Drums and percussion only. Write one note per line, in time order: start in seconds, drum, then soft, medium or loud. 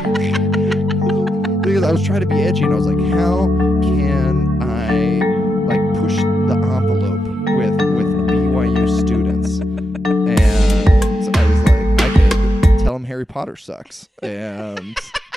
10.37 kick loud
10.37 closed hi-hat medium
10.37 crash medium
10.70 closed hi-hat medium
10.87 kick medium
11.02 cross-stick medium
11.02 closed hi-hat medium
11.34 snare loud
11.34 clap medium
11.34 closed hi-hat soft
11.67 kick medium
11.67 closed hi-hat medium
11.99 snare loud
11.99 clap medium
11.99 closed hi-hat soft
12.16 kick loud
12.31 cross-stick loud
12.31 snare medium
12.31 closed hi-hat medium
12.63 kick medium
12.63 closed hi-hat medium